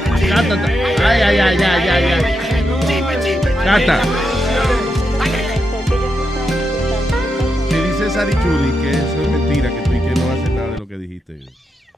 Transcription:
Already playing: D4 E4 G4 A#4 D5 A#5 D6
0.06 E2 A#3, kick
0.36 D4, snare, ride, tambourine
0.67 G4, kick
0.97 C2 E3 G4 A4 C5 E5 C6, kick, ride
1.28 D4
1.58 G4 E5, snare, ride, tambourine
1.89 C2 C4
2.20 D4 G4 E5, kick, ride
2.51 D2 C4, kick
2.81 D4, snare, ride, tambourine
3.12 G4 D5
3.42 F1 F3 G4 C5 F5 A5, kick, ride
3.64 F5
3.73 C4
4.03 G4 A4, snare, ride, tambourine
4.07 A4
4.25 C5
4.34 F1 A3
4.64 C4, kick, ride
4.68 G4
4.95 G1 A3, kick
5.26 C4 C5, snare, ride, tambourine
5.56 G4, kick
5.87 E1 E3 G4 E5 D6, kick, ride
5.91 G4
6.18 D4
6.48 G4 C5, snare, ride, tambourine
6.79 E1 C4
7.09 D4 C5, kick, ride
7.40 G1 C4, kick
7.71 D4 D5, snare, ride, tambourine
8.01 G4
8.15 C5
8.32 D2 A#3 G4 D5 A#5, kick, ride
8.37 A#4
8.63 D4
8.93 G4 F5, snare, ride, tambourine
9.24 D2 A#3
9.54 C4, kick, ride
9.70 D4
9.85 E2 A#3, kick
10.16 C4 A#5, snare, ride, tambourine
10.31 D4
10.46 G4, kick

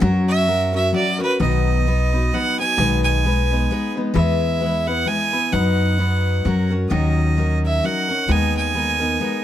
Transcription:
0.00 F#2 F#3 C#4 F#4 A#4
0.28 E5
0.47 F#3 C#4 F#4 A#4
0.73 C#4 F#4 A#4 E5
0.93 F#3 C#4 F#4 A#4 D5
1.18 C#4 F#4 A#4 B4
1.40 B1 B2 D#3 F#3 B3 D#4 B4 D#5
1.87 F#3 B3 D#4 B4
2.13 F#3 B3 D#4 B4
2.33 F#3 B3 D#4 B4 F#5
2.60 F#3 B3 D#4 B4 G#5
2.78 B1 B2 D#3 G#3 B3 D#4 B4
3.04 G#5
3.24 G#3 B3 D#4 B4
3.51 G#3 B3 D#4 B4
3.71 G#3 B3 D#4 B4
3.96 G#3 B3 D#4 B4
4.14 E2 E3 G#3 B3 E4 B4 E5
4.60 G#3 B3 E4 B4
4.87 B3 E4 B4 F#5
5.06 G#3 B3 E4 B4 G#5
5.33 B3 E4 B4
5.52 F#2 F#3 B3 D#4 B4 F#5
5.98 F#3 B3 D#4 B4
6.45 F#2 F#3 C#4 F#4 A#4
6.70 C#4 F#4 A#4
6.90 D#2 D#3 F#3 C#4 D#4 A#4 D#5
7.37 F#3 C#4 D#4 A#4
7.65 E5
7.83 F#3 C#4 D#4 A#4 F#5
8.08 C#4 D#4 A#4
8.28 D#2 D#3 G#3 B3 D#4 A#4
8.32 G#5
8.57 G#5
8.74 G#3 B3 D#4 A#4
9.00 B3 D#4 A#4
9.20 G#3 B3 D#4 A#4

